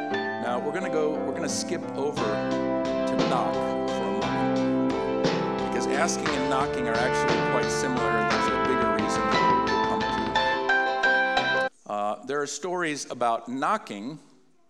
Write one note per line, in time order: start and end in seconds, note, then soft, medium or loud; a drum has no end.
0.00 0.12 D3 medium
0.00 0.13 G5 medium
0.10 1.47 A2 medium
0.10 2.13 G4 soft
0.10 1.46 A5 medium
0.46 3.87 G3 soft
0.81 2.14 C4 soft
1.15 1.49 G2 medium
1.49 1.82 A2 soft
1.82 2.16 B2 medium
2.16 2.81 C2 medium
2.16 2.86 C3 medium
2.16 3.20 C3 medium
2.16 3.21 E3 medium
2.16 2.85 G3 medium
2.16 2.85 C4 soft
2.16 2.86 C4 medium
2.16 2.87 E4 medium
2.16 2.88 C5 medium
2.16 kick soft
2.16 closed hi-hat medium
2.51 3.54 E4 soft
2.51 closed hi-hat medium
2.85 3.17 C2 medium
2.85 3.20 G3 medium
2.85 4.18 C4 soft
2.85 3.19 C4 medium
2.85 3.19 E4 medium
2.85 3.19 C5 medium
2.85 kick medium
2.85 closed hi-hat medium
3.18 4.18 C2 medium
3.18 4.18 E3 medium
3.18 3.89 E3 medium
3.18 3.89 G3 medium
3.18 3.89 C4 medium
3.18 3.88 E4 medium
3.18 3.86 C5 medium
3.18 snare loud
3.18 closed hi-hat medium
3.22 3.90 C3 medium
3.53 4.18 G4 medium
3.53 kick soft
3.53 closed hi-hat medium
3.88 4.21 G3 medium
3.88 4.21 G3 soft
3.88 4.21 C4 soft
3.88 4.22 E4 medium
3.88 4.22 C5 medium
3.88 closed hi-hat medium
4.21 4.87 C2 medium
4.21 5.24 C3 medium
4.21 4.90 C3 medium
4.21 5.23 E3 medium
4.21 4.91 E3 medium
4.21 4.89 G3 medium
4.21 5.93 G3 medium
4.21 4.89 C4 loud
4.21 4.91 C4 medium
4.21 4.91 E4 medium
4.21 4.56 G4 medium
4.21 4.93 A4 medium
4.21 kick medium
4.21 closed hi-hat medium
4.56 5.59 A4 medium
4.56 closed hi-hat medium
4.90 5.23 C2 medium
4.90 5.24 G3 medium
4.90 5.24 C4 medium
4.90 6.24 C4 medium
4.90 5.23 E4 medium
4.90 5.23 A4 medium
4.90 kick medium
4.90 closed hi-hat medium
5.24 6.23 C2 loud
5.24 5.94 C3 medium
5.24 6.23 E3 medium
5.24 5.94 E3 medium
5.24 5.93 G3 medium
5.24 5.93 C4 medium
5.24 5.92 E4 medium
5.24 5.92 A4 medium
5.24 snare loud
5.24 closed hi-hat medium
5.59 6.24 G4 medium
5.59 kick medium
5.59 closed hi-hat medium
5.92 6.28 G3 medium
5.92 6.26 G3 soft
5.92 6.27 C4 medium
5.92 6.27 E4 soft
5.92 6.27 A4 medium
5.92 closed hi-hat medium
6.26 6.91 D2 loud
6.26 6.95 D3 medium
6.26 6.94 A3 medium
6.26 7.99 D4 loud
6.26 6.94 D4 loud
6.26 6.95 F4 medium
6.26 6.97 A4 loud
6.26 kick medium
6.26 clap loud
6.26 closed hi-hat medium
6.26 tambourine medium
6.44 tambourine soft
6.61 kick medium
6.61 closed hi-hat medium
6.61 tambourine soft
6.94 7.27 D2 medium
6.94 7.29 A3 medium
6.94 7.29 D4 medium
6.94 7.28 F4 medium
6.94 7.27 A4 medium
6.94 kick medium
6.94 closed hi-hat medium
6.94 tambourine medium
7.29 8.27 D2 loud
7.29 7.98 D3 medium
7.29 7.98 A3 medium
7.29 7.98 D4 medium
7.29 7.97 F4 medium
7.29 7.95 A4 medium
7.29 kick medium
7.29 snare loud
7.29 clap medium
7.29 closed hi-hat medium
7.63 kick medium
7.63 closed hi-hat medium
7.63 tambourine medium
7.80 tambourine soft
7.96 8.31 D4 medium
7.96 8.32 F4 loud
7.96 8.32 F4 medium
7.96 8.31 A4 medium
7.96 kick medium
7.96 closed hi-hat medium
8.31 8.95 A1 loud
8.31 8.99 A2 loud
8.31 8.99 E3 medium
8.31 8.98 G3 loud
8.31 8.99 C4 loud
8.31 8.98 E4 loud
8.31 9.00 E4 loud
8.31 9.00 A4 loud
8.31 kick medium
8.31 clap loud
8.31 tambourine medium
8.48 kick loud
8.65 kick medium
8.82 kick medium
8.99 9.31 A1 loud
8.99 9.33 G3 medium
8.99 9.97 C4 loud
8.99 9.32 C4 medium
8.99 9.32 E4 medium
8.99 9.31 A4 medium
8.99 kick loud
9.16 kick loud
9.16 clap soft
9.16 tambourine soft
9.32 10.31 A1 loud
9.32 10.02 A2 medium
9.32 10.01 E3 medium
9.32 10.01 G3 medium
9.32 10.01 C4 medium
9.32 10.00 E4 medium
9.32 9.99 A4 medium
9.32 9.68 B5 loud
9.32 kick loud
9.32 snare loud
9.32 clap loud
9.50 kick loud
9.67 10.00 A5 loud
9.67 kick loud
9.67 tambourine loud
9.84 kick loud
9.84 clap soft
9.84 tambourine soft
10.00 10.34 G3 medium
10.00 10.16 C4 medium
10.00 10.34 C4 medium
10.00 10.35 E4 medium
10.00 10.34 A4 medium
10.00 10.33 A5 loud
10.00 kick loud
10.00 clap soft
10.09 kick loud
10.18 kick loud
10.18 tambourine soft
10.26 kick loud
10.35 10.52 C3 medium
10.35 10.52 E3 medium
10.35 10.52 G3 medium
10.35 10.51 C4 medium
10.35 10.51 E4 medium
10.35 10.50 C5 medium
10.35 10.69 A5 loud
10.51 10.87 G3 medium
10.51 10.86 C4 soft
10.51 10.86 E4 medium
10.51 10.85 C5 medium
10.69 11.00 G5 loud
10.86 11.01 G3 soft
10.86 11.03 C4 soft
10.86 11.03 E4 medium
10.86 11.03 C5 medium
11.03 11.36 G3 medium
11.03 11.37 C4 medium
11.03 11.37 E4 medium
11.03 11.38 C5 medium
11.03 11.36 G5 loud
11.37 11.53 C3 medium
11.37 11.54 E3 medium
11.37 11.54 G3 medium
11.37 11.54 C4 medium
11.37 11.54 E4 medium
11.37 11.53 C5 medium
11.37 11.68 G5 loud
11.55 11.68 G3 soft
11.55 11.68 C4 soft
11.55 11.68 E4 medium
11.55 11.68 C5 medium